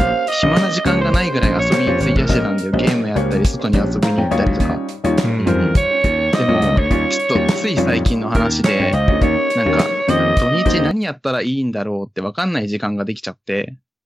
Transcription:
Already playing: C#4 F5
0.00 A#1 A#3 C#4 G4 C5
0.27 D#5, muted clean electric guitar stroke, closed hi-hat
0.42 A#1 A#3 C#4 G4 C5 D#5
0.56 snare, clap, closed hi-hat
0.71 muted clean electric guitar stroke
0.85 C#2 A#3 C#4 G4 C5 C#5, closed hi-hat
1.01 C5
1.14 muted clean electric guitar stroke, kick, closed hi-hat
1.29 C#4 G4 C5
1.42 A#1 C#4 G4 C5, kick, closed hi-hat
1.58 C#5, muted clean electric guitar stroke
1.71 A#3 C#4 G4 C5, muted clean electric guitar stroke, snare, clap, closed hi-hat
1.86 F2 A#3 C#4 G4 C5 C#5
2.00 G#1 C#4 G4 C5 C#5, closed hi-hat
2.15 A1 A#4, muted clean electric guitar stroke, kick
2.29 A#1 A#3 C#4 G4 C#5 D#5, kick, closed hi-hat
2.58 muted clean electric guitar stroke, closed hi-hat
2.73 A#1 A#3 C#4 G4 C5 D#5
2.87 snare, clap, closed hi-hat
3.02 muted clean electric guitar stroke
3.15 C#2 A#3 C#4 G4 C5 C#5, closed hi-hat
3.31 muted clean electric guitar stroke, closed hi-hat
3.44 muted clean electric guitar stroke, kick, closed hi-hat
3.59 C#4 G4 C5
3.73 A#1 C#4 G4 C5 C#5, kick, closed hi-hat
3.88 muted clean electric guitar stroke
4.02 C5 F5 A#5, snare, clap, closed hi-hat
4.17 F2 C#5 G5, muted clean electric guitar stroke
4.31 D#2 F#3 C#4 D#4 F4 G4 C#5 F5, closed hi-hat
4.37 G3
4.46 D2, muted clean electric guitar stroke, kick
4.59 D#2 C#4 F4 G4, kick, closed hi-hat
4.89 muted clean electric guitar stroke, closed hi-hat
5.04 D#2 G3 C#4 D#4 F4 G4 C#5, closed hi-hat
5.18 snare, clap, closed hi-hat
5.32 muted clean electric guitar stroke
5.46 F2 G3 C#4 D#4 F4 G4 A#4 C5, closed hi-hat
5.62 muted clean electric guitar stroke
5.75 C#5, muted clean electric guitar stroke, kick, closed hi-hat
5.90 C#4 F4 G4
6.04 D#2 C#4 F4 G4, kick, closed hi-hat
6.19 muted clean electric guitar stroke
6.33 G3 D#4 F4 C5 D#5, muted clean electric guitar stroke, snare, clap, closed hi-hat
6.48 F2 G3 C#4 D#4 F4 A#4 C#5
6.61 C#2 C#4 F4 G4, closed hi-hat
6.77 D2 C#5, muted clean electric guitar stroke, kick
6.90 D#2 G3 C#4 D#4 F4 A#4 C#5, kick, closed hi-hat
7.19 muted clean electric guitar stroke, closed hi-hat
7.34 D#2 G3 C#4 D#4 F4 G4
7.48 snare, clap, closed hi-hat
7.63 muted clean electric guitar stroke
7.77 F2 G3 C#4 D#4 F4 G4 C#5, closed hi-hat
7.92 muted clean electric guitar stroke
8.06 muted clean electric guitar stroke, kick, closed hi-hat
8.21 C#4 F4 G4
8.34 D#2 C#4 F4 G4 A#4, kick, closed hi-hat
8.51 muted clean electric guitar stroke
8.63 C#4 F4 G4 C#5, snare, clap, closed hi-hat
8.79 G2 C#5 G5, muted clean electric guitar stroke
8.93 C#2 C5 D#5 F5, muted clean electric guitar stroke, closed hi-hat
9.07 D2 C#4 F4 G4 C#5, kick
9.21 D#2 A#3 C#4 D#4 G4 C#5, kick, closed hi-hat
9.50 muted clean electric guitar stroke, closed hi-hat
9.65 D#2 D#3 A#3 C#4 D#4 G4 A#4
9.79 snare, clap, closed hi-hat
9.95 muted clean electric guitar stroke
10.07 F2 D#3 A#3 C#4 D#4 G4 C5 D#5, closed hi-hat
10.23 muted clean electric guitar stroke
10.36 muted clean electric guitar stroke, kick, closed hi-hat
10.52 A#3 C#4 G4
10.65 D#2 A#3 C#4 D#4 G4 C5, kick, closed hi-hat
10.81 muted clean electric guitar stroke

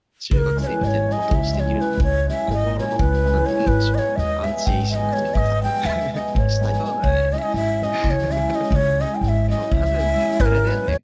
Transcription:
0.31 C#2 B4, kick
0.38 A#4
0.56 G#3 C#4 E4 G#4
0.60 C#5, snare
0.67 B4
0.81 G#1 D#5, snare
0.87 C#5
1.06 G#3 C#4 E4 G#4, snare
1.12 D#5
1.21 snare
1.31 C#2 E5, kick
1.45 snare
1.53 G#3 C#4 E4 G#4, snare
1.60 C#5
1.75 G#3 C#4 E4 G#4
1.80 B4, snare
1.91 snare
1.97 C#2, kick
2.03 C#5
2.27 G#3 C#4 E4 G#4 E5, snare
2.48 G#1, snare
2.53 D#5
2.76 G#3 C#4 E4 G#4 C#5, snare
2.89 snare
2.99 C#2 B4, kick
3.13 snare
3.24 G#3 C#4 E4 G#4, snare
3.45 G#3 C#4 E4 G#4 C#5, snare
3.58 snare
3.66 G#1 B4, kick
3.94 G#3 B3 D#4 G#4 D#5, snare
3.99 C#5
4.16 D#2 D#5 E5, snare
4.43 G#3 B3 D#4 G#4 E5, snare
4.57 snare
4.66 G#1 G5, kick
4.79 snare
4.91 G#3 B3 D#4 G#4 E5, snare
4.95 D#5
5.12 G#3 B3 D#4 G#4 C#5, snare
5.25 snare
5.34 G#1 E5, kick
5.38 D#5
5.62 G#3 B3 D#4 G#4 G5, snare
5.75 snare
5.85 D#2 E5, snare
6.00 snare
6.12 G#3 B3 D#4 G#4 D#5, snare
6.26 snare
6.35 G#1 C#5, kick
6.60 G#3 B3 D#4 G#4, snare
6.73 snare
6.80 G#3 B3 D#4 G#4, snare
7.02 C#2 C#5, kick
7.32 G#3 C#4 E4 G#4 D#5, snare
7.38 E5
7.43 D#5
7.54 G#1 E5, snare
7.82 G#3 C#4 E4 G#4 D#5, snare
7.93 snare
8.04 C#2 D#5, kick
8.10 C#5
8.18 snare
8.29 G#3 C#4 E4 G#4 E5, snare
8.50 G#3 C#4 E4 G#4 E5, snare
8.55 D#5
8.63 snare
8.70 C#2 D#5, kick
8.75 C#5
8.99 G#3 C#4 E4 G#4 D#5, snare
9.15 G5
9.21 G#1 G5, snare
9.28 E5
9.47 G#3 C#4 E4 G#4 D#5, snare
9.60 snare
9.72 C#2 E5, kick
9.84 snare
9.94 G#3 C#4 E4 G#4
9.98 snare
10.16 G#3 C#4 E4 G#4, snare
10.31 snare
10.40 G#1 B4, kick
10.45 A#4
10.66 G#3 B3 D#4 G#4 B4, snare
10.88 D#2 C#5, snare

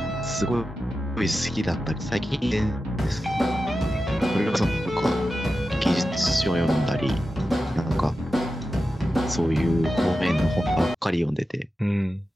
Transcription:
Already playing: E5
0.10 G#1 E2 C#3
0.37 G#1 E2 C#3
0.51 G#1 E2 B2
0.76 B1 E2 B2
0.91 C#2 E2 C#3
1.19 E2 C#3
1.33 E1 E2 B2
1.60 E1 E2 B2
1.74 G#1 E2 C#3
2.01 G#1 E2 C#3
2.15 G#1 E2 B2
2.43 B1 E2 B2
2.57 C#2 E2 C#3
2.85 B1 E2 C#3
2.99 A1 A2 E3, kick, open hi-hat
3.26 A1 A2 E3 G5
3.39 C#2 A2 F#3, snare, open hi-hat
3.67 C#2 A2 F#3 E5
3.81 C#2 A2 E3, kick, open hi-hat
4.07 E2 A2 E3 C#5, kick
4.21 F#2 A2 F#3 B4, snare, open hi-hat
4.50 A2 F#3
4.62 A1 A2 E3 B4, kick, open hi-hat
4.88 A1 A2 E3 A4
5.04 C#2 A2 F#3, snare, open hi-hat
5.31 C#2 A2 F#3 B4
5.44 C#2 A2 E3, kick, open hi-hat
5.70 E2 A2 E3 C#5, kick
5.85 F#2 A2 F#3, snare, open hi-hat
6.12 D#2 A2 F#3 E5
6.26 E1 E2 B2 E5, kick, open hi-hat
6.54 E1 E2 B2
6.67 G#1 E2 C#3, snare, open hi-hat
6.95 G#1 E2 C#3
7.08 G#1 E2 B2, kick, open hi-hat
7.36 B1 E2 B2, kick
7.50 C#2 E2 C#3, snare, open hi-hat
7.65 snare
7.76 E2 C#3
7.91 E1 E2 B2, kick, open hi-hat
8.18 E1 E2 B2
8.32 G#1 E2 C#3, snare, open hi-hat
8.59 G#1 E2 C#3
8.73 G#1 E2 B2, kick, open hi-hat
9.00 B1 E2 B2, kick
9.15 C#2 E2 C#3, snare, open hi-hat
9.42 E2 C#3
9.56 B1 B2 F#3, kick, open hi-hat
9.84 B1 B2 F#3 D#5
9.96 D#2 B2 G#3, snare, open hi-hat
10.24 D#2 B2 G#3 D#5
10.37 D#2 B2 F#3, kick, open hi-hat
10.66 F#2 B2 F#3 F#5, kick
10.79 G#2 B2 G#3 D#5, snare, open hi-hat

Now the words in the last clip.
すごい好きだった。最近ですかそれこそなんか、技術書を読んだり、なんか、そういう方面の本ばっかり読んでて、うん。